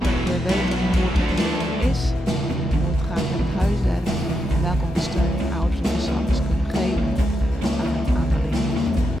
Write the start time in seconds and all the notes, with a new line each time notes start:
Already playing: G#3 B3 E4 B4
0.04 E1 E2 B2 E3, kick, ride
0.27 E1 E2 B2, ride
0.48 B1 B2 F#3 B3 F#4 B4, snare, ride
0.71 ride
0.93 E1 E2 B2 E3 G#3 B3 E4 B4, kick, ride
1.15 D2 D3 A3 D4, kick, ride
1.27 snare
1.37 D2 D3 A3 D4 A4, snare, ride
1.41 D4
1.60 ride
1.82 E1 E2 B2 E3 G#3 B3 E4, kick, open hi-hat
2.05 E1, kick
2.15 E3 G#3 B3 E4
2.26 E1 E2 B2 C#3 E3 G#3 B3 E4, snare, open hi-hat
2.49 E1 E2 C#3 E3 G#3 B3 E4
2.71 E1 E2 D3 E3 G#3 B3 E4, kick, open hi-hat
2.83 E3 G#3 B3 E4
2.94 E1 E3 G#3 B3, kick
2.98 E4
3.06 E3 G#3 B3 E4
3.16 E1 E2 B2 C#3 E3 G#3 B3 E4, snare, open hi-hat
3.39 E1 E2 C#3, kick
3.50 E3 G#3 B3 E4
3.61 E1 E2 B2 E3 G#3 B3 E4, kick, open hi-hat
3.84 E1, kick
3.95 E3 G#3 B3 E4
4.06 E1 E2 B2 C#3 E3 G#3 B3 E4, snare, open hi-hat
4.29 E1 E2 C#3 E3 G#3 B3 E4
4.50 E1 E2 D3 E3 G#3 B3, kick, open hi-hat
4.55 E4
4.62 E3 G#3 B3 E4
4.73 E1 E3 G#3 B3 E4, kick
4.84 E3 G#3 B3 E4
4.94 E1 E2 B2 C#3 E3 G#3 B3 E4, snare, open hi-hat
5.16 C#2 C#3 E3 G#3 C#4 E4, kick
5.39 C#2 C#3 G#3, open hi-hat
5.49 G#3 C#4 E4
5.62 C#2, kick
5.72 G#3 C#4 E4
5.84 C#2 C#3 E3 G#3 A#3 C#4 E4, snare, open hi-hat
6.06 C#2 C#3 E3 G#3 A#3 C#4 E4
6.28 C#2 C#3 E3 G#3 B3 C#4 E4, kick, open hi-hat
6.41 G#3 C#4 E4
6.51 C#2 E3 G#3 C#4 E4, kick
6.73 C#2 C#3 E3 G#3 A#3 C#4 E4, snare, open hi-hat
6.95 C#2 C#3 A#3, kick
7.08 G#3 C#4 E4
7.18 C#2 C#3 E3 G#3 C#4 E4, kick, open hi-hat
7.29 G#3 C#4 E4
7.41 C#2, kick
7.52 G#3 C#4 E4
7.62 C#2 C#3 E3 G#3 A#3 C#4 E4, snare, open hi-hat
7.85 C#2 C#3 E3 G#3 A#3 C#4 E4
8.08 C#2 C#3 E3 G#3 B3 C#4, kick, open hi-hat
8.12 E4
8.19 G#3 C#4 E4
8.30 C#2 E3 G#3 C#4 E4, kick
8.41 G#3 C#4 E4
8.51 C#2 C#3 E3 G#3 A#3 C#4, snare, open hi-hat
8.55 E4
8.73 D#2 C#3 A#3, snare
8.85 G#3 C#4 E4, floor tom
8.97 E1 E2 B2 E3 G#3 B3 E4, kick, open hi-hat
9.08 E3 G#3 B3 E4